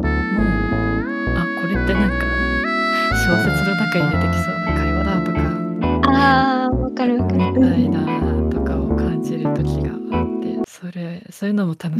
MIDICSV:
0, 0, Header, 1, 5, 480
1, 0, Start_track
1, 0, Tempo, 681818
1, 489, Time_signature, 4, 2, 24, 8
1, 7493, End_track
2, 0, Start_track
2, 0, Title_t, "Muted trumpet"
2, 0, Program_c, 0, 59
2, 28, Note_on_c, 0, 69, 76
2, 269, Note_on_c, 0, 68, 74
2, 279, Note_off_c, 0, 69, 0
2, 755, Note_on_c, 0, 73, 81
2, 766, Note_off_c, 0, 68, 0
2, 1236, Note_on_c, 0, 71, 76
2, 1247, Note_off_c, 0, 73, 0
2, 1475, Note_on_c, 0, 73, 85
2, 1485, Note_off_c, 0, 71, 0
2, 1862, Note_on_c, 0, 76, 93
2, 1873, Note_off_c, 0, 73, 0
2, 2196, Note_on_c, 0, 78, 98
2, 2206, Note_off_c, 0, 76, 0
2, 2438, Note_on_c, 0, 77, 89
2, 2449, Note_off_c, 0, 78, 0
2, 2914, Note_on_c, 0, 76, 82
2, 2924, Note_off_c, 0, 77, 0
2, 4101, Note_off_c, 0, 76, 0
2, 7493, End_track
3, 0, Start_track
3, 0, Title_t, "Clean electric guitar"
3, 0, Program_c, 1, 27
3, 1371, Note_on_c, 1, 73, 58
3, 1375, Note_on_c, 1, 68, 56
3, 1377, Note_on_c, 1, 64, 53
3, 1382, Note_on_c, 1, 59, 49
3, 1425, Note_off_c, 1, 73, 0
3, 1427, Note_off_c, 1, 68, 0
3, 1428, Note_off_c, 1, 64, 0
3, 1431, Note_off_c, 1, 59, 0
3, 3285, Note_on_c, 1, 69, 54
3, 3291, Note_on_c, 1, 64, 56
3, 3293, Note_on_c, 1, 57, 48
3, 3297, Note_on_c, 1, 53, 42
3, 3342, Note_off_c, 1, 69, 0
3, 3345, Note_off_c, 1, 64, 0
3, 3346, Note_off_c, 1, 57, 0
3, 3348, Note_off_c, 1, 53, 0
3, 3765, Note_on_c, 1, 69, 51
3, 3769, Note_on_c, 1, 64, 53
3, 3772, Note_on_c, 1, 57, 50
3, 3775, Note_on_c, 1, 53, 46
3, 3822, Note_off_c, 1, 69, 0
3, 3824, Note_off_c, 1, 64, 0
3, 3825, Note_off_c, 1, 57, 0
3, 3827, Note_off_c, 1, 53, 0
3, 4093, Note_on_c, 1, 57, 59
3, 4098, Note_on_c, 1, 62, 62
3, 4101, Note_on_c, 1, 66, 62
3, 4102, Note_on_c, 1, 71, 71
3, 4189, Note_off_c, 1, 57, 0
3, 4191, Note_off_c, 1, 62, 0
3, 4193, Note_off_c, 1, 66, 0
3, 4194, Note_off_c, 1, 71, 0
3, 5205, Note_on_c, 1, 71, 65
3, 5212, Note_on_c, 1, 66, 57
3, 5217, Note_on_c, 1, 62, 52
3, 5218, Note_on_c, 1, 57, 48
3, 5262, Note_off_c, 1, 71, 0
3, 5265, Note_off_c, 1, 66, 0
3, 5268, Note_off_c, 1, 57, 0
3, 5268, Note_off_c, 1, 62, 0
3, 5684, Note_on_c, 1, 71, 55
3, 5686, Note_on_c, 1, 66, 53
3, 5693, Note_on_c, 1, 62, 46
3, 5694, Note_on_c, 1, 57, 41
3, 5741, Note_off_c, 1, 71, 0
3, 5742, Note_off_c, 1, 66, 0
3, 5746, Note_off_c, 1, 57, 0
3, 5746, Note_off_c, 1, 62, 0
3, 7124, Note_on_c, 1, 71, 54
3, 7130, Note_on_c, 1, 66, 49
3, 7132, Note_on_c, 1, 64, 46
3, 7134, Note_on_c, 1, 57, 46
3, 7182, Note_off_c, 1, 71, 0
3, 7184, Note_off_c, 1, 66, 0
3, 7185, Note_off_c, 1, 64, 0
3, 7187, Note_off_c, 1, 57, 0
3, 7493, End_track
4, 0, Start_track
4, 0, Title_t, "Tine electric piano"
4, 0, Program_c, 2, 4
4, 0, Control_c, 2, 64, 127
4, 0, Note_on_c, 2, 54, 74
4, 0, Note_on_c, 2, 57, 69
4, 0, Note_on_c, 2, 59, 71
4, 0, Note_on_c, 2, 62, 75
4, 0, Note_on_c, 2, 64, 77
4, 199, Note_off_c, 2, 54, 0
4, 204, Note_off_c, 2, 57, 0
4, 209, Note_off_c, 2, 59, 0
4, 214, Note_off_c, 2, 64, 0
4, 237, Note_on_c, 2, 54, 60
4, 246, Note_on_c, 2, 57, 52
4, 255, Note_on_c, 2, 59, 48
4, 264, Note_on_c, 2, 64, 64
4, 460, Note_off_c, 2, 54, 0
4, 465, Note_off_c, 2, 57, 0
4, 469, Note_off_c, 2, 59, 0
4, 474, Note_off_c, 2, 64, 0
4, 476, Note_on_c, 2, 56, 71
4, 487, Note_on_c, 2, 59, 65
4, 495, Note_on_c, 2, 61, 64
4, 499, Control_c, 2, 64, 0
4, 505, Note_off_c, 2, 62, 0
4, 505, Note_on_c, 2, 64, 82
4, 624, Control_c, 2, 64, 127
4, 1351, Note_off_c, 2, 56, 0
4, 1357, Note_off_c, 2, 59, 0
4, 1361, Note_off_c, 2, 61, 0
4, 1366, Note_off_c, 2, 64, 0
4, 1679, Note_on_c, 2, 56, 61
4, 1688, Note_on_c, 2, 59, 63
4, 1698, Note_on_c, 2, 61, 54
4, 1707, Note_on_c, 2, 66, 69
4, 2336, Note_off_c, 2, 56, 0
4, 2340, Note_off_c, 2, 59, 0
4, 2345, Note_off_c, 2, 61, 0
4, 2350, Note_off_c, 2, 66, 0
4, 2404, Note_on_c, 2, 53, 76
4, 2414, Note_on_c, 2, 57, 69
4, 2417, Control_c, 2, 64, 0
4, 2422, Note_on_c, 2, 62, 64
4, 2432, Note_on_c, 2, 52, 82
4, 2553, Control_c, 2, 64, 127
4, 3147, Note_off_c, 2, 53, 0
4, 3151, Note_off_c, 2, 57, 0
4, 3156, Note_off_c, 2, 62, 0
4, 3161, Note_off_c, 2, 52, 0
4, 3269, Note_on_c, 2, 53, 59
4, 3279, Note_on_c, 2, 57, 55
4, 3289, Note_on_c, 2, 62, 53
4, 3297, Note_on_c, 2, 64, 70
4, 3571, Note_off_c, 2, 53, 0
4, 3576, Note_off_c, 2, 57, 0
4, 3581, Note_off_c, 2, 62, 0
4, 3585, Note_off_c, 2, 64, 0
4, 3600, Note_on_c, 2, 53, 76
4, 3609, Note_on_c, 2, 57, 70
4, 3619, Note_on_c, 2, 62, 73
4, 3629, Note_on_c, 2, 65, 86
4, 4039, Note_off_c, 2, 53, 0
4, 4044, Note_off_c, 2, 57, 0
4, 4048, Note_off_c, 2, 62, 0
4, 4053, Note_off_c, 2, 65, 0
4, 4078, Note_on_c, 2, 57, 71
4, 4087, Note_on_c, 2, 59, 73
4, 4097, Note_on_c, 2, 62, 69
4, 4098, Control_c, 2, 64, 0
4, 4107, Note_on_c, 2, 66, 78
4, 4209, Control_c, 2, 64, 127
4, 4952, Note_off_c, 2, 57, 0
4, 4957, Note_off_c, 2, 59, 0
4, 4962, Note_off_c, 2, 62, 0
4, 4967, Note_off_c, 2, 66, 0
4, 5517, Note_on_c, 2, 57, 75
4, 5528, Note_on_c, 2, 59, 74
4, 5536, Note_on_c, 2, 62, 70
4, 5547, Note_on_c, 2, 64, 89
4, 5763, Note_off_c, 2, 57, 0
4, 5764, Note_on_c, 2, 58, 84
4, 5769, Note_off_c, 2, 59, 0
4, 5771, Note_on_c, 2, 60, 73
4, 5773, Note_off_c, 2, 62, 0
4, 5777, Control_c, 2, 64, 0
4, 5778, Note_off_c, 2, 64, 0
4, 5782, Note_on_c, 2, 65, 78
4, 5791, Note_on_c, 2, 67, 85
4, 5904, Control_c, 2, 64, 127
4, 6201, Note_off_c, 2, 58, 0
4, 6205, Note_off_c, 2, 60, 0
4, 6210, Note_off_c, 2, 65, 0
4, 6215, Note_off_c, 2, 67, 0
4, 6239, Note_on_c, 2, 57, 92
4, 6249, Note_on_c, 2, 59, 78
4, 6257, Control_c, 2, 64, 0
4, 6258, Note_on_c, 2, 64, 84
4, 6269, Note_on_c, 2, 65, 81
4, 6315, Note_off_c, 2, 65, 0
4, 6316, Note_on_c, 2, 66, 100
4, 6394, Control_c, 2, 64, 127
4, 6984, Note_off_c, 2, 57, 0
4, 6989, Note_off_c, 2, 59, 0
4, 6994, Note_off_c, 2, 64, 0
4, 7022, Note_off_c, 2, 66, 0
4, 7113, Note_on_c, 2, 57, 74
4, 7122, Note_on_c, 2, 59, 59
4, 7133, Note_on_c, 2, 64, 66
4, 7141, Note_on_c, 2, 66, 79
4, 7413, Note_off_c, 2, 57, 0
4, 7417, Note_off_c, 2, 59, 0
4, 7423, Note_off_c, 2, 64, 0
4, 7427, Note_off_c, 2, 66, 0
4, 7442, Note_on_c, 2, 57, 75
4, 7451, Note_on_c, 2, 59, 75
4, 7461, Note_on_c, 2, 64, 71
4, 7470, Note_on_c, 2, 66, 84
4, 7493, Note_off_c, 2, 57, 0
4, 7493, Note_off_c, 2, 59, 0
4, 7493, Note_off_c, 2, 64, 0
4, 7493, Note_off_c, 2, 66, 0
4, 7493, End_track
5, 0, Start_track
5, 0, Title_t, "Analog synth bass"
5, 0, Program_c, 3, 38
5, 25, Note_on_c, 3, 38, 92
5, 145, Note_off_c, 3, 38, 0
5, 267, Note_on_c, 3, 32, 87
5, 466, Note_off_c, 3, 32, 0
5, 507, Note_on_c, 3, 33, 94
5, 706, Note_off_c, 3, 33, 0
5, 891, Note_on_c, 3, 35, 81
5, 964, Note_off_c, 3, 35, 0
5, 1224, Note_on_c, 3, 35, 74
5, 1816, Note_off_c, 3, 35, 0
5, 2187, Note_on_c, 3, 33, 75
5, 2306, Note_off_c, 3, 33, 0
5, 2336, Note_on_c, 3, 45, 93
5, 2407, Note_off_c, 3, 45, 0
5, 2425, Note_on_c, 3, 38, 97
5, 2545, Note_off_c, 3, 38, 0
5, 2664, Note_on_c, 3, 50, 42
5, 2720, Note_off_c, 3, 50, 0
5, 2817, Note_on_c, 3, 50, 97
5, 2888, Note_off_c, 3, 50, 0
5, 2908, Note_on_c, 3, 41, 95
5, 3106, Note_off_c, 3, 41, 0
5, 3299, Note_on_c, 3, 38, 76
5, 3575, Note_off_c, 3, 38, 0
5, 3630, Note_on_c, 3, 38, 46
5, 3684, Note_off_c, 3, 38, 0
5, 3777, Note_on_c, 3, 38, 76
5, 3848, Note_off_c, 3, 38, 0
5, 4107, Note_on_c, 3, 40, 100
5, 4512, Note_off_c, 3, 40, 0
5, 4733, Note_on_c, 3, 35, 81
5, 4806, Note_off_c, 3, 35, 0
5, 5063, Note_on_c, 3, 42, 80
5, 5656, Note_off_c, 3, 42, 0
5, 5785, Note_on_c, 3, 39, 98
5, 5984, Note_off_c, 3, 39, 0
5, 6026, Note_on_c, 3, 37, 86
5, 6225, Note_off_c, 3, 37, 0
5, 6266, Note_on_c, 3, 38, 97
5, 6386, Note_off_c, 3, 38, 0
5, 6507, Note_on_c, 3, 50, 44
5, 6561, Note_off_c, 3, 50, 0
5, 6652, Note_on_c, 3, 50, 94
5, 6725, Note_off_c, 3, 50, 0
5, 6747, Note_on_c, 3, 38, 90
5, 6946, Note_off_c, 3, 38, 0
5, 7136, Note_on_c, 3, 40, 79
5, 7207, Note_off_c, 3, 40, 0
5, 7493, End_track
0, 0, End_of_file